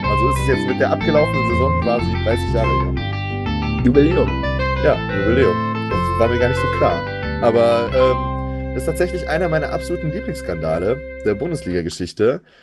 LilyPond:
<<
  \new Staff \with { instrumentName = "Clarinet" } { \time 12/8 \key c \major \tempo 4. = 122 r1. | r1. | r4. d''8 c''8 c''8 a'8 b'4 a'4 a'8~ | a'4 b'4. a'8 b'2 r4 |
c''1.~ | c''1. | }
  \new Staff \with { instrumentName = "Clean electric guitar" } { \time 12/8 \key c \major c''4 b'8 a'8 g'4 a'8 c''8 c''8 c''4 g'8 | a'8 g'8 a'4 c''8 r8 g'8 g'4 a'8 g'8 r8 | g'8 a'8 b'4 c''8 b'8 a'8 c'4 c''4 a'8 | c''4 b'8 a'8 c''8 c''8 b'8 g'8 a'4 g'8 b'8 |
<e'' g'' c'''>1.~ | <e'' g'' c'''>1. | }
  \new Staff \with { instrumentName = "Steel-string acoustic guitar" } { \time 12/8 \key c \major << { r4 c'8 e'8 c'4 <a c' e' a'>4 c'2 | <c' f'>4 f'8 g'16 a'16 f'8 a'8 r4 b2 | <c' g'>8 g'8 e'2 <c' e'>8 a'8 e'2 | f'8 f'8 a'4 g'16 a'16 f'8 <b d'>8 d'8 d'4 b'8 b8 |
<g c' e' g'>1.~ | <g c' e' g'>1. | } \\ { c4 g4 g,4 a,4 a8 c8 d8 e8 | f4 c'4 c4 g,4 g8 g,8 a,8 b,8 | c4 g8 d8 c8 b,8 a,4 a8 c8 d8 e8 | f4 c'4 c4 g,4 g4 d4 |
c1.~ | c1. | } >> }
  \new Staff \with { instrumentName = "Fingered electric bass" } { \clef bass \time 12/8 \key c \major c,4. g,4. a,,4. e,4 a,8 | f,,4. c,4. g,,4. d,4 b,,8 | c,4. c,4. a,,4 e,8 a,4. | f,,4. f,,4. g,,4 d,8 g,4. |
c,1.~ | c,1. | }
>>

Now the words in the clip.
Also ist es jetzt mit der abgelaufenen Saison quasi 30 Jahre her. Jubiläum. Ja, Jubiläum. Das war mir gar nicht so klar. Aber ähm, ist tatsächlich einer meiner absoluten Lieblingsskandale der Bundesliga-Geschichte.